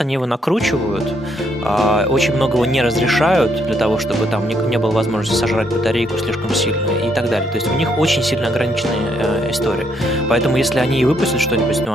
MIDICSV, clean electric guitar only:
0, 0, Header, 1, 2, 480
1, 0, Start_track
1, 0, Key_signature, -1, "minor"
1, 0, Tempo, 783290
1, 367, Time_signature, 12, 3, 24, 8
1, 7262, End_track
2, 0, Start_track
2, 0, Title_t, "Clean electric guitar"
2, 0, Program_c, 0, 27
2, 363, Note_on_c, 0, 50, 71
2, 366, Note_on_c, 0, 60, 77
2, 371, Note_on_c, 0, 65, 82
2, 371, Note_on_c, 0, 69, 76
2, 509, Note_off_c, 0, 50, 0
2, 511, Note_off_c, 0, 60, 0
2, 513, Note_off_c, 0, 65, 0
2, 513, Note_off_c, 0, 69, 0
2, 1081, Note_on_c, 0, 69, 39
2, 1084, Note_on_c, 0, 65, 37
2, 1093, Note_on_c, 0, 60, 35
2, 1229, Note_off_c, 0, 69, 0
2, 1230, Note_off_c, 0, 65, 0
2, 1235, Note_off_c, 0, 60, 0
2, 1326, Note_on_c, 0, 50, 53
2, 1329, Note_on_c, 0, 60, 57
2, 1329, Note_on_c, 0, 65, 55
2, 1337, Note_on_c, 0, 69, 56
2, 1471, Note_off_c, 0, 50, 0
2, 1473, Note_off_c, 0, 60, 0
2, 1473, Note_off_c, 0, 65, 0
2, 1477, Note_off_c, 0, 69, 0
2, 1799, Note_on_c, 0, 50, 68
2, 1804, Note_on_c, 0, 60, 67
2, 1807, Note_on_c, 0, 65, 73
2, 1812, Note_on_c, 0, 69, 72
2, 1948, Note_off_c, 0, 50, 0
2, 1950, Note_off_c, 0, 60, 0
2, 1952, Note_off_c, 0, 65, 0
2, 1954, Note_off_c, 0, 69, 0
2, 2525, Note_on_c, 0, 69, 51
2, 2530, Note_on_c, 0, 65, 44
2, 2541, Note_on_c, 0, 60, 38
2, 2671, Note_off_c, 0, 69, 0
2, 2674, Note_off_c, 0, 65, 0
2, 2679, Note_off_c, 0, 60, 0
2, 3001, Note_on_c, 0, 69, 49
2, 3007, Note_on_c, 0, 65, 52
2, 3010, Note_on_c, 0, 60, 39
2, 3149, Note_off_c, 0, 69, 0
2, 3152, Note_off_c, 0, 65, 0
2, 3154, Note_off_c, 0, 60, 0
2, 3237, Note_on_c, 0, 55, 71
2, 3243, Note_on_c, 0, 62, 77
2, 3243, Note_on_c, 0, 65, 86
2, 3247, Note_on_c, 0, 70, 85
2, 3387, Note_off_c, 0, 55, 0
2, 3390, Note_off_c, 0, 62, 0
2, 3390, Note_off_c, 0, 65, 0
2, 3392, Note_off_c, 0, 70, 0
2, 3964, Note_on_c, 0, 70, 45
2, 3970, Note_on_c, 0, 65, 41
2, 3979, Note_on_c, 0, 62, 44
2, 4111, Note_off_c, 0, 70, 0
2, 4114, Note_off_c, 0, 65, 0
2, 4118, Note_off_c, 0, 62, 0
2, 4200, Note_on_c, 0, 55, 50
2, 4205, Note_on_c, 0, 62, 52
2, 4209, Note_on_c, 0, 65, 57
2, 4216, Note_on_c, 0, 70, 55
2, 4349, Note_off_c, 0, 55, 0
2, 4351, Note_off_c, 0, 62, 0
2, 4353, Note_off_c, 0, 65, 0
2, 4357, Note_off_c, 0, 70, 0
2, 4689, Note_on_c, 0, 55, 65
2, 4695, Note_on_c, 0, 62, 66
2, 4701, Note_on_c, 0, 70, 77
2, 4702, Note_on_c, 0, 65, 76
2, 4833, Note_off_c, 0, 55, 0
2, 4836, Note_off_c, 0, 62, 0
2, 4840, Note_off_c, 0, 65, 0
2, 4840, Note_off_c, 0, 70, 0
2, 5412, Note_on_c, 0, 70, 52
2, 5419, Note_on_c, 0, 65, 39
2, 5424, Note_on_c, 0, 62, 44
2, 5554, Note_off_c, 0, 70, 0
2, 5558, Note_off_c, 0, 65, 0
2, 5560, Note_off_c, 0, 62, 0
2, 5890, Note_on_c, 0, 70, 56
2, 5900, Note_on_c, 0, 62, 47
2, 5900, Note_on_c, 0, 65, 47
2, 6033, Note_off_c, 0, 70, 0
2, 6038, Note_off_c, 0, 62, 0
2, 6038, Note_off_c, 0, 65, 0
2, 6122, Note_on_c, 0, 50, 71
2, 6126, Note_on_c, 0, 60, 68
2, 6127, Note_on_c, 0, 65, 69
2, 6135, Note_on_c, 0, 69, 75
2, 6269, Note_off_c, 0, 50, 0
2, 6271, Note_off_c, 0, 60, 0
2, 6272, Note_off_c, 0, 65, 0
2, 6276, Note_off_c, 0, 69, 0
2, 6849, Note_on_c, 0, 69, 47
2, 6857, Note_on_c, 0, 65, 49
2, 6866, Note_on_c, 0, 60, 38
2, 6992, Note_off_c, 0, 69, 0
2, 6996, Note_off_c, 0, 65, 0
2, 7001, Note_off_c, 0, 60, 0
2, 7092, Note_on_c, 0, 50, 54
2, 7102, Note_on_c, 0, 60, 51
2, 7105, Note_on_c, 0, 65, 62
2, 7108, Note_on_c, 0, 69, 66
2, 7234, Note_off_c, 0, 50, 0
2, 7238, Note_off_c, 0, 60, 0
2, 7240, Note_off_c, 0, 65, 0
2, 7242, Note_off_c, 0, 69, 0
2, 7262, End_track
0, 0, End_of_file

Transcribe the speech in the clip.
они его накручивают, а, очень многого не разрешают для того, чтобы там не было возможности сожрать батарейку слишком сильно и так далее. То есть у них очень сильно ограниченные э, истории. Поэтому если они и выпустят что-нибудь, ну,